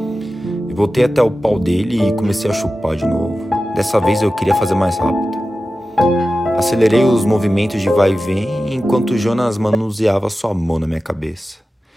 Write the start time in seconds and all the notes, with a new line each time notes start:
Already playing: D2 A2 D3 F3 A3 F5 A5
0.44 F3
0.96 D3
1.50 A3
2.00 A2 A4 D5
2.50 E5
3.01 A3 C4 E4 E5
3.52 G#5
4.02 C5 A5
4.51 G#5
4.99 A3 C4 E4 A5
5.98 F2 C5 G#5
6.46 E5
6.93 G#3 C4 F4 D5
7.87 G#4 C5
8.82 G#3 C4 F4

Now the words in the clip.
Eu voltei até o pau dele e comecei a chupar de novo. Dessa vez eu queria fazer mais rápido. Acelerei os movimentos de vai e vem enquanto Jonas manuseava sua mão na minha cabeça.